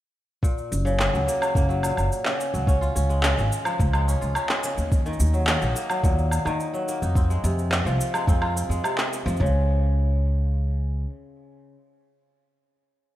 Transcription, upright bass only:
0.72 1.07 F#1 medium
1.14 1.23 C#2 medium
1.55 1.91 F#1 medium
1.98 2.07 F#1 medium
2.54 2.89 C#2 medium
2.96 3.31 C#2 medium
3.38 3.48 G#1 medium
3.80 4.15 C#2 medium
4.22 4.32 C#2 medium
4.78 5.13 D#2 medium
5.20 5.56 D#2 loud
5.62 5.72 A#1 medium
6.04 6.40 D#2 medium
6.45 6.56 D#2 medium
7.02 7.38 F2 medium
7.44 7.80 F2 medium
7.85 7.96 C2 medium
8.28 8.64 F2 medium
8.69 8.80 F2 medium
9.26 9.36 F2 loud
9.40 11.04 C#2 medium

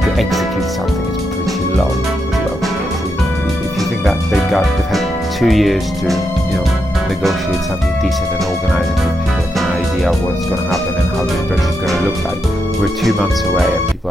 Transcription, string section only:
0.00 0.84 B4 medium
0.00 0.84 B5 medium
0.87 2.57 C#5 medium
0.87 2.57 C#6 medium
2.61 3.18 C#5 medium
2.61 3.18 C#6 medium
3.19 4.89 D5 medium
3.19 4.89 D6 loud
4.93 5.49 B4 medium
4.93 5.49 B5 medium
5.50 7.20 C5 medium
5.50 7.20 C6 medium
7.23 7.80 D#5 medium
7.23 7.80 D#6 medium
7.81 9.23 C#5 medium
7.81 9.23 C#6 medium
9.25 10.11 E5 medium
9.25 10.11 E6 medium
10.12 11.26 D#5 medium
10.12 11.26 D#6 medium
11.28 12.41 D5 medium
11.28 12.41 D6 medium
12.44 13.92 C#5 medium
12.44 13.92 C#6 loud

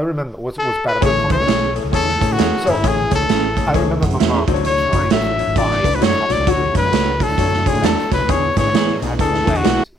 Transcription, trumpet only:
0.59 0.84 A4 medium
0.88 1.03 B4 medium
1.05 1.30 C#5 loud
1.32 1.74 C#5 loud
1.95 2.34 A4 loud
2.32 2.71 F#4 medium
2.70 2.89 E4 medium
2.88 3.14 G#4 medium
3.15 3.73 A4 loud
4.67 5.08 C#5 medium
5.12 5.59 E5 medium
5.58 5.97 D5 loud
5.95 6.05 B4 medium
6.04 6.34 C#5 loud
6.32 6.52 D5 medium
6.50 6.76 C#5 medium
6.77 7.24 B4 loud
7.23 7.69 A4 medium
7.68 7.87 G#4 medium
7.86 8.12 A4 medium
8.13 8.32 B4 medium
8.31 8.57 C#5 medium
8.58 8.99 C#5 medium
9.21 9.58 A4 medium
9.57 9.84 F#4 medium

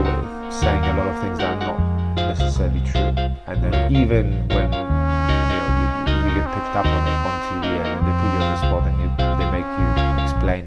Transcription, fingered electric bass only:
0.00 0.20 C#2 medium
0.62 0.98 D#2 medium
1.78 2.36 F2 loud
2.38 2.54 C#2 medium
2.56 2.92 C2 loud
2.95 3.31 C2 medium
3.56 3.71 A#1 medium
3.73 4.10 C#2 loud
4.12 4.49 A#1 medium
4.51 4.72 A#1 medium
4.90 5.26 D#2 loud
5.29 5.49 C#2 loud
5.67 5.88 C2 loud
6.06 6.43 C#2 medium
6.85 7.21 D#2 loud
8.02 8.59 F2 loud
8.62 8.78 C#2 medium
8.79 9.16 C2 loud
9.18 9.54 C2 loud
9.80 9.95 A#1 loud
9.96 10.32 C#2 loud
10.36 10.54 A#1 medium

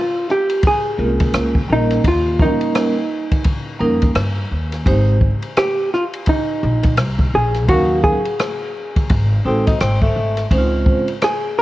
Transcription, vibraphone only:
0.98 1.50 G#3 medium
0.98 1.50 A#3 medium
0.98 1.06 C4 soft
0.98 1.51 F4 medium
0.98 1.51 A#4 medium
1.05 1.54 C#4 soft
1.68 1.95 G3 medium
1.68 1.95 A#3 medium
1.68 1.96 C#4 soft
1.68 1.96 D#4 soft
1.68 1.96 A#4 medium
2.38 2.47 F3 medium
2.38 2.92 A#3 medium
2.38 2.92 C#4 medium
2.38 2.92 D#4 medium
2.38 2.92 A#4 medium
2.45 2.94 G3 medium
3.79 4.07 G3 medium
3.79 4.07 A#3 medium
3.79 4.07 C#4 medium
3.79 4.07 D#4 medium
3.79 4.08 A#4 medium
4.86 5.13 G#3 medium
4.86 5.13 C4 medium
4.86 5.13 D#4 medium
4.86 5.13 G4 medium
4.86 5.14 C5 medium
7.68 8.12 F#3 medium
7.68 8.12 C#4 medium
7.68 8.13 D#4 medium
7.68 8.13 A#4 medium
7.68 8.13 F5 medium
9.44 9.72 G#3 medium
9.44 9.72 C4 medium
9.44 9.72 D#4 medium
9.44 9.72 F#4 medium
9.44 9.73 A4 medium
10.51 11.03 G#3 medium
10.51 11.03 C4 medium
10.51 11.03 C#4 medium
10.51 10.59 D#4 soft
10.51 11.04 C5 medium
10.58 11.07 F4 medium

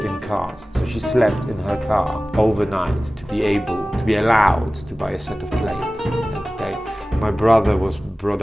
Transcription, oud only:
0.01 0.07 D4 medium
0.08 0.14 D4 medium
1.03 1.29 D#4 medium
1.29 1.68 D4 medium
1.69 2.06 C4 medium
2.07 2.92 D4 medium
3.29 3.43 C4 medium
3.44 3.54 D4 medium
3.55 3.67 F#4 medium
3.67 4.37 G4 medium
5.27 5.51 F#4 medium
5.51 5.55 D#4 medium
5.56 5.66 F#4 medium
5.68 5.81 G4 medium
5.82 5.99 A4 loud
5.99 6.10 A#4 loud
6.12 6.22 A#4 loud
6.23 6.34 A4 medium
6.35 6.45 G4 medium
6.45 6.57 F#4 medium
6.59 6.72 G4 medium
6.73 6.85 F#4 medium
6.87 7.00 G4 medium
7.01 7.81 D4 medium

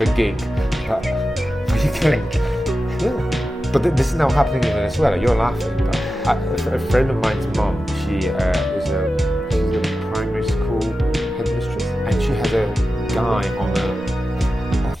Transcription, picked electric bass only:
0.06 0.87 B1 medium
1.03 1.29 B1 medium
1.36 1.62 F#1 medium
1.68 1.95 G#1 medium
2.01 2.27 A#1 medium
2.34 2.60 A#1 medium
2.66 3.08 B1 medium
3.18 3.44 B1 medium
3.64 4.29 B1 loud
4.29 4.55 C#2 medium
4.62 4.88 D#2 medium
4.94 5.21 F#1 medium
5.27 6.08 A1 medium
6.25 6.51 A1 medium
6.57 6.84 E2 loud
6.90 7.16 A1 medium
7.23 7.49 B1 medium
7.55 7.81 D2 loud
7.88 8.30 D2 medium
8.39 8.66 C#2 medium
8.85 9.38 D2 medium
9.51 9.83 E2 medium
9.83 10.09 F#2 medium
10.16 10.42 A1 medium
10.49 11.29 B1 medium
11.46 11.72 B1 medium
11.79 12.05 F#1 loud
12.11 12.38 G#1 medium
12.44 12.70 A#1 medium
12.77 13.03 A#1 medium
13.09 13.51 B1 loud
13.62 13.88 B1 medium
14.07 14.72 B1 medium
14.72 14.95 C#2 medium

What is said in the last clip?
a gig, but but you can. Yeah. But th- this is now happening in Venezuela. You're laughing, but I, a, a friend of mine's mum, she uh, is a she's a primary school headmistress, and she has a guy on a on